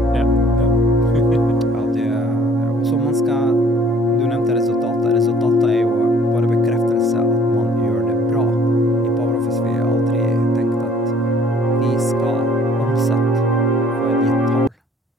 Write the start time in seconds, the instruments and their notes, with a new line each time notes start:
Already playing: analog synth bass A#1, analog synth pad A#2 A#3 C#4 F4 C5
1.95 analog synth pad A#2
2.01 analog synth pad A#3
2.06 analog synth pad C#4
2.18 analog synth pad F4
2.56 analog synth pad C5
11.43 analog synth pad G4